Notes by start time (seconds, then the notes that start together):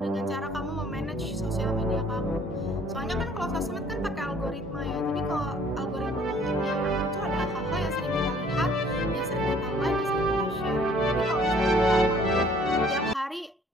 Already playing: G2
0.43 F#1 F#2
0.64 G1 G2
0.85 A1 A2 D3
1.06 B1 B2 E3
1.27 A1 A2 F#3
1.48 G3
1.69 F#3
2.10 G1 G2 E3
2.52 F#1 F#2 F#3
2.73 G3
2.94 E1 E2 A3
3.36 F#1 F#2 B3
3.58 A3
3.79 G1 G2 G3
4.00 F#3
4.21 A1 A2 E3
4.64 F#1 F#2 D3
5.06 G1 G2
5.27 A1 A2
5.49 B1 B2 F#3
5.70 G3
5.91 C2 C3 A3 G4
6.12 B3 A4
6.33 D2 D3 G3 B4
6.54 C5
6.75 G1 G2 B4
7.17 A1 A2 F#3 A4
7.59 G1 G2 E3 B4
7.80 C5
8.01 F#1 F#2 D3 D5
8.43 B1 B2 D3 E5
8.64 D5
8.85 A1 A2 E3 C5
9.05 B4
9.26 C2 C3 F#3 A4
9.68 B1 B2 D3 G4
10.10 A1 A2 E3
10.30 F#3
10.51 D2 D3 A3 F#4
10.72 G4
10.93 B1 B2 A4 D5
11.13 B4 E5
11.34 A1 A2 F#3 A4 F#5
11.54 G5
11.75 F#5
12.16 E2 E3 G3 G4 E5
12.58 D2 D3 A3 F#4 F#5
12.78 G5
12.99 C#2 C#3 A3 E4 A5